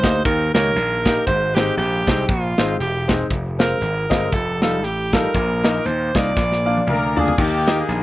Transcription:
Already playing: C5
0.03 D2 A#3 D#4 G4 D#5, kick, snare, closed hi-hat
0.25 D#2 D#3 A#4, kick, closed hi-hat
0.54 C#2 A#3 D#4 G4 A#4 C#5, snare, closed hi-hat
0.75 A#1, closed hi-hat
1.06 A#3 D#4 G4 A#4, kick, snare, closed hi-hat
1.26 G#1 G#2 C5, kick, closed hi-hat
1.55 G#3 C4 D#4 G4 C5, snare, closed hi-hat
1.76 A#1 G4, closed hi-hat
2.07 C2 G#3 C4 D#4 C5, kick, snare, closed hi-hat
2.27 A#1 F4, kick, closed hi-hat
2.58 G#1 G#3 C4 D#4 C5, snare, closed hi-hat
2.79 E1 G4, closed hi-hat
3.08 G#3 C4 D#4 C5, kick, snare, closed hi-hat
3.30 F1, kick, closed hi-hat
3.59 G#3 C4 F4 A#4 C5, snare, closed hi-hat
3.81 G#1, closed hi-hat
4.10 G1 G#3 C4 F4 D#5, kick, snare, closed hi-hat
4.32 F1 A4, kick, closed hi-hat
4.62 G3 D#4 F4 A4, snare, closed hi-hat
4.82 A1 G4, closed hi-hat
5.13 G3 D#4 F4 A4 A#4, kick, snare, closed hi-hat
5.34 A#1 A#2, kick, closed hi-hat
5.64 A#3 D#4 F4 D#5, snare, closed hi-hat
5.85 D#2 C5, closed hi-hat
6.15 C2 A#3 D#4 F4 D5 D#5, kick, snare, closed hi-hat
6.36 A#1 A#2, kick, snare
6.52 snare
6.66 A#3 D4 F4 D5
6.77 high tom
6.87 D2 A#4 F5, mid tom
7.16 A#3 D4 F4 G#4 D5, floor tom
7.28 floor tom
7.38 D#2 D#3 A#3 D#4 G4, kick, crash
7.67 A#3 D#4 G4 D#5, snare, closed hi-hat
7.80 D#4 G#4
7.88 A#1, closed hi-hat

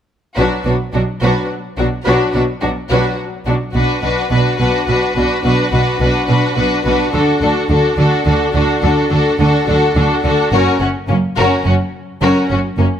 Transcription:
0.36 B1 B2 F#3 D4 F#4 B4
0.65 B1 B2 F#3 D4 F#4 B4
0.93 B1 B2 F#3 D4 F#4
1.22 B1 B2 F#3 D4 F#4 B4
1.78 B1 B2 F#3 D4 F#4
2.06 B1 B2 F#3 D4 F#4 B4
2.34 B1 B2 F#3 D4 F#4 B4
2.62 B1 B2 F#3 D4 F#4
2.90 B1 B2 F#3 D4 F#4 B4
3.46 B1 B2 F#3 D4 F#4
3.75 B1 B2 D4 F#4 B4
4.03 B1 B2 D4 F#4 B4
4.31 B1 B2 D4 F#4 B4
4.59 B1 B2 D4 F#4 B4
4.88 B1 B2 D4 F#4 B4
5.16 B1 B2 D4 F#4 B4
5.44 B1 B2 D4 F#4 B4
5.73 B1 B2 D4 F#4 B4
6.00 B1 B2 D4 F#4 B4
6.28 B1 B2 D4 F#4 B4
6.57 B1 B2 D4 F#4 B4
6.85 B1 B2 D4 F#4 B4
7.12 D2 D3 D4 F#4 A4
7.41 D2 D3 D4 F#4 A4
7.69 D2 D3 D4 F#4 A4
7.98 D2 D3 D4 F#4 A4
8.26 D2 D3 D4 F#4 A4
8.54 D2 D3 D4 F#4 A4
8.82 D2 D3 D4 F#4 A4
9.11 D2 D3 D4 F#4 A4
9.39 D2 D3 D4 F#4 A4
9.68 D2 D3 D4 F#4 A4
9.95 D2 D3 D4 F#4 A4
10.24 D2 D3 D4 F#4 A4
10.53 F#1 F#2 C#4 F#4 A#4
10.80 F#1 F#2 C#4 F#4
11.09 F#1 F#2 A#3 C#4
11.37 F#1 F#2 C#4 F#4 A#4
11.66 F#1 F#2 C#4 F#4
12.22 F#1 F#2 C#4 F#4 A#4
12.51 F#1 F#2 C#4 F#4
12.78 F#1 F#2 A#3 C#4

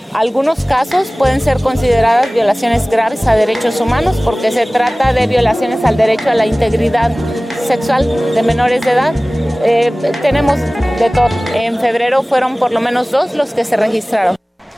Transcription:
0.25 F#3 C#4 G#4 A4, shaker
0.44 shaker
0.58 F#1, shaker
0.77 shaker
0.91 finger snap, shaker
1.10 shaker
1.24 C#2, shaker
1.41 F#1, shaker
1.58 shaker
1.75 F#1, shaker
1.90 F#1, shaker
2.09 shaker
2.23 finger snap, shaker
2.58 shaker
2.73 F#1, shaker
2.89 G#3 D#4 F#4 B4, shaker
3.08 shaker
3.22 G#1, shaker
3.41 shaker
3.55 finger snap, shaker
3.74 shaker
3.88 F#1, shaker
4.05 G#1, shaker
4.22 shaker
4.40 shaker
4.55 shaker
4.73 shaker
4.87 finger snap, shaker
5.04 B1
5.20 G#2, shaker
5.37 B1, shaker
5.48 A#3 D#4 F4
5.53 D#3 F#3 C#4 F#4 C#5 F5, shaker
5.71 shaker
5.85 D#2, low conga, shaker
6.04 shaker
6.19 finger snap, shaker
6.37 high conga, shaker
6.51 C#2, shaker
6.69 D#2, shaker
6.86 shaker
7.02 D#2, shaker
7.15 D#2 A#3 D#4 F#4 A#4, shaker
7.34 high conga, shaker
7.50 finger snap, shaker
7.83 high conga, shaker
8.01 D#2, shaker
8.12 B3 D#4
8.16 C#4 F#4 A#4 C#5, shaker
8.35 shaker
8.49 D#2, low conga, shaker
8.66 high conga, shaker
8.82 finger snap, shaker
9.00 high conga, shaker
9.15 C#2, shaker
9.33 D#2, shaker
9.49 shaker
9.67 shaker
9.82 shaker
10.00 shaker
10.14 finger snap, shaker
10.30 A#1 B3 D#4 F#4 A#4 C#5
10.47 D#2 D#4, shaker
10.66 shaker
10.75 A3 C#4 G#4
10.80 F#3 A3 C#4 F#4 G#5, kick, shaker
10.85 C#5
10.98 open hi-hat, shaker
11.13 F#1 A4, low conga, shaker
11.31 mid tom, open hi-hat, shaker
11.46 finger snap, shaker

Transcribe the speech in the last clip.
Algunos casos pueden ser consideradas violaciones graves a derechos humanos porque se trata de violaciones al derecho a la integridad sexual de menores de edad. Eh, tenemos de todo. En febrero fueron por lo menos dos los que se registraron.